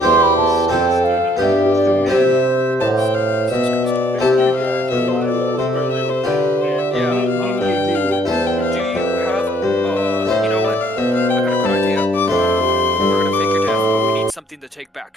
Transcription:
<<
  \new Staff \with { instrumentName = "Violin" } { \time 3/4 \key c \major \tempo 4 = 89 g'4 a'4 g'4 | e''4 a''16 g''16 f''8 e''8 d''8 | a''16 g''16 f''8 e''16 c''16 d''8 c''16 d''16 e''16 c''16 | b'8 c''16 e''16 d''16 e''16 f''8 g''8 f''16 g''16 |
a''16 g''16 f''16 d''16 e''8 d''16 b'16 c''8 e''8 | c''16 e''16 d''16 f''16 e''16 f''16 g''16 b''16 a''8 b''16 d'''16 | c'''4. d'''8 c'''4 | }
  \new Staff \with { instrumentName = "Flute" } { \time 3/4 \key c \major c'''16 b''16 a''8 g''8 f''8 e''8 d''8 | c''2~ c''8 r8 | r4 a'2 | g'2. |
c''4 b'2 | a'4 c''4. r8 | a'8 g'8 a'8 b'8 a'8 g'8 | }
  \new Staff \with { instrumentName = "Harpsichord" } { \time 3/4 \key c \major <c' g' c''>4 <c' a' c''>4 <b g'>4 | <c' e' g'>2. | <c' e' g'>2. | <f' g'>2. |
<e' c''>2. | <a e' c''>2. | <a d' d''>2. | }
  \new Staff \with { instrumentName = "Harpsichord" } { \clef bass \time 3/4 \key c \major e,4 f,8 r8 g,4 | c4 a,4 b,4 | c4 b,4 c4 | d4 b,4 g,4 |
e,4 f,4 g,4 | a,8 r8 b,4 g,4 | f,4 g,4 a,4 | }
  \new Staff \with { instrumentName = "Bassoon" } { \clef bass \time 3/4 \key c \major e,4 f,8 r8 g,4 | c4 a,4 b,4 | c4 b,4 c4 | d4 b,4 g,4 |
e,4 f,4 g,4 | a,8 r8 b,4 g,4 | f,4 g,4 a,4 | }
>>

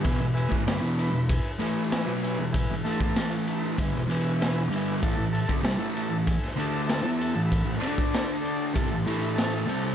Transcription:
<<
  \new Staff \with { instrumentName = "Transistor combo organ" } { \time 4/4 \key a \major \tempo 4 = 96 <b' e'' gis''>8 <b' e'' gis''>8 <b' e'' b''>8 <b' e'' b''>8 <b' e'' gis''>8 <b' e'' gis''>8 <b' e'' gis''>8 <b' e'' gis''>8 | <b' e'' gis''>8 <a' e'' a''>4 <a' e'' b''>8 <b' e'' gis''>8 <b' e'' gis''>8 <b' e'' gis''>8 <b' e'' gis''>8 | <a' e'' a''>8 <a' e'' a''>8 <a' e'' a''>8 <a' e'' a''>8 <a' e'' gis''>8 <a' e'' a''>8 <a' e'' a''>8 <a' e'' a''>8 | <a' e'' b''>8 <a' d'' a''>4 <a' d'' a''>8 <a' e'' a''>8 <a' e'' b''>8 <a' e'' a''>8 <a' e'' a''>8 | }
  \new Staff \with { instrumentName = "Distorted electric guitar" } { \clef bass \time 4/4 \key a \major <e, b,>16 <e, b,>8 <a, e>16 <g, d>16 <e, b, e>8 <e, b,>8 r16 <a, e a>8. <b, fis b>8 <e, b,>16~ | <e, b,>16 <e, b,>16 <a, e a>4. <g, d>16 <e, b,>16 <e, b, e>4 <g, d g>8 | <a, e>16 <a, e>8 <d a>16 <c g>16 <a, e a>8 <a, e>8 r16 <d a d'>8. <e b e'>8 <a, e>16~ | <a, e>16 <a, e>16 <d a d'>4. <c g>16 <a, e>16 <a, e a>4 <c g c'>8 | }
  \new DrumStaff \with { instrumentName = "Drums" } \drummode { \time 4/4 <bd cymr>8 cymr16 bd16 <cymr sn>8 cymr8 <bd cymr>8 cymr8 <cymr sn>8 cymr8 | <bd cymr>8 cymr16 bd16 <cymr sn>8 cymr8 <bd cymr>16 sn16 cymr8 <cymr sn>8 cymr8 | <bd cymr>8 cymr16 bd16 <cymr sn>8 cymr8 <bd cymr>16 sn16 cymr8 <cymr sn>8 cymr8 | <bd cymr>16 sn16 cymr16 bd16 <cymr sn>8 cymr8 <bd cymr>8 cymr8 <cymr sn>8 cymr8 | }
>>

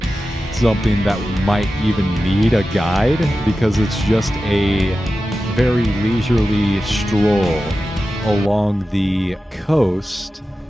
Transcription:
<<
  \new Staff \with { instrumentName = "Tonewheel organ" } { \time 4/4 \key d \lydian \tempo 4 = 113 <e' b' fis''>1~ | <e' b' fis''>1 | <d' e''>1~ | <d' e''>1 | }
  \new Staff \with { instrumentName = "Distorted electric guitar" } { \clef bass \time 4/4 \key d \lydian e,4 a,8 b,4 g,8 d4 | g,8 e4 e,8 d8 e,8 g,8 ais,8 | d4 fis8 a4 e8 b,4 | b,4 gis4 d8 e8 a4 | }
  \new Staff \with { instrumentName = "Distorted electric guitar" } { \clef bass \time 4/4 \key d \lydian e,4 a,8 b,4 g,8 d4 | g,8 e4 e,8 d8 e,8 g,8 ais,8 | d4 fis8 a4 e8 b,4 | b,4 gis4 d8 e8 a4 | }
  \new Staff \with { instrumentName = "Overdriven electric guitar" } { \clef bass \time 4/4 \key d \lydian e,4 a,8 b,4 g,8 d4 | g,8 e4 e,8 d8 e,8 g,8 ais,8 | d4 fis8 a4 e8 b,4 | b,4 gis4 d8 e8 a4 | }
  \new Staff \with { instrumentName = "Picked electric bass" } { \clef bass \time 4/4 \key d \lydian e,,4 a,,8 b,,4 g,,8 d,4 | g,,8 e,4 e,,8 d,8 e,,8 g,,8 ais,,8 | d,4 fis,8 a,4 e,8 b,,4 | b,,4 gis,4 d,8 e,8 a,4 | }
  \new DrumStaff \with { instrumentName = "Drums" } \drummode { \time 4/4 <cymc bd>8 cymc8 <cymc bd>8 <cymc bd>8 <cymc sn>8 <cymc bd>8 <cymc bd>8 cymc8 | <cymc bd>8 <cymc bd>8 cymc8 <cymc bd>8 <cymc sn>8 cymc8 <cymc bd>8 <cymc bd>8 | <cymc bd>8 cymc8 <cymc bd>8 <cymc bd>8 <cymc sn>8 <cymc bd>8 <cymc bd>8 cymc8 | <cymc bd>8 cymc8 <cymc bd>8 cymc8 <cymc sn>8 <cymc bd>8 <cymc bd>8 <cymc sn>8 | }
>>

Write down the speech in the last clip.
something that might even need a guide because it's just a very leisurely stroll along the coast.